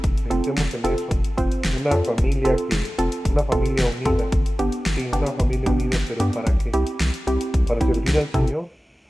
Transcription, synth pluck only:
\new Staff \with { instrumentName = "Synth pluck" } { \time 4/4 \key f \lydian \tempo 4 = 112 r8 <c' f' a'>8 r8 <c' f' a'>8 r8 <c' f' c''>8 r8 <c' f' a'>8 | r8 <c' f' a'>8 r8 <c' f' a'>8 r8 <c' f' a'>8 r8 <c' f' a'>8 | r8 <b d' g'>8 r8 <b d' g'>8 r8 <b d' g'>8 r8 <b d' g'>8 | r8 <c' e' g'>8 r8 <c' e' g'>8 r8 <c' e' g'>8 r8 <c' e' a'>8 | }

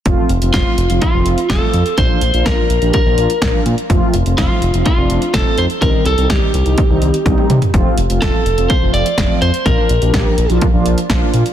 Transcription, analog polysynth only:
\new Staff \with { instrumentName = "Analog polysynth" } { \time 4/4 \key f \mixolydian \tempo 4 = 125 <f a c' f'>8 r16 <f a c' f'>8. r16 <f a c' f'>16 r16 <f a c' f'>8 r16 <f a c' f'>8. r16 | <f bes d' f'>8 r16 <f bes d' f'>8. r16 <f bes d' g'>16 r16 <f bes d' f'>8 r16 <f bes d' f'>8. r16 | <f a c' f'>8 r16 <f a c' f'>8. r16 <f a c' f'>16 r16 <f a c' d'>8 r16 <f a c' ees'>8. r16 | <ees g c' ees'>8 r16 <ees g c' ees'>8. r16 <ees g c' ees'>16 r16 <ees g c' ees'>8 r16 <ees g c' ees'>8. r16 |
<f a c' f'>8 r16 <f a c' f'>8. r16 <f a c' f'>16 r16 <f a c' f'>8 r16 <f a c' f'>8. r16 | <f bes d' f'>8 r16 <f bes d' g'>8. r16 <f bes d' f'>16 r16 <f bes d' f'>8 r16 <f bes d' f'>8. r16 | }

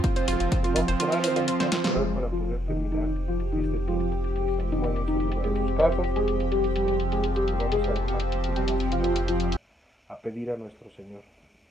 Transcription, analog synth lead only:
\new Staff \with { instrumentName = "Analog synth lead" } { \time 4/4 \key c \phrygian \tempo 4 = 125 r1 | aes'8 r16 f'8 r16 ees'16 r16 ees'8 r16 f'16 r16 ees'8 r16 | f'8 r4 r16 ees'8 r16 ees'8 r16 aes'8 r16 | c''8 r16 aes'8 r16 g'16 r16 g'8 r16 aes'16 r16 g'8 r16 |
aes'8 r4 r16 g'8 r16 f'8 r16 f'8 r16 | }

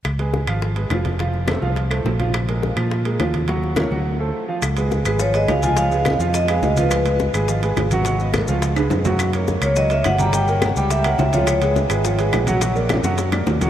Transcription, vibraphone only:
\new Staff \with { instrumentName = "Vibraphone" } { \time 4/4 \key des \mixolydian \tempo 4 = 210 r1 | r1 | r1 | r1 |
r4. ces''8 des''8 ees''8 f''8 aes''8 | f''2 ees''8 f''8 ees''8 ces''8 | ces''4 r2. | r1 |
r4. des''8 ees''8 fes''8 ges''8 bes''8 | g''2 fes''8 ges''8 fes''8 des''8 | des''4 r2. | r1 | }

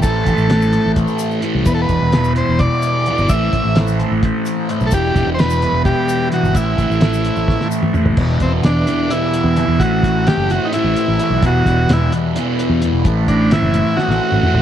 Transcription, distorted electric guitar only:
\new Staff \with { instrumentName = "Distorted electric guitar" } { \clef bass \time 7/8 \key e \minor \tempo 4 = 129 <a, e a>8 <e a>8 <a, e a>8 <e a>4. <a, e a>8 | <e, b, e>8 <b, e>8 <e, b, e>8 <b, e>4. <e, b, e>8 | <a, e a>8 <e a>8 <a, e a>8 <e a>4. <a, e a>8 | <e, b, e>8 <b, e>8 <e, b, e>8 <b, e>4. <e, b, e>8 |
<a, e a>8 <e a>8 <a, e a>8 <e a>4. <a, e a>8 | <e, b, e>4 <e, b, e>8 <b, e>8 <e, b, e>4 <e, b, e>8 | <a, e a>4 <a, e a>8 <e a>8 <a, e a>4 <a, e a>8 | <e, b, e>4 <e, b, e>8 <b, e>8 <e, b, e>4 <e, b, e>8 |
<a, e a>4 <a, e a>8 <e a>8 <a, e a>4 <a, e a>8 | }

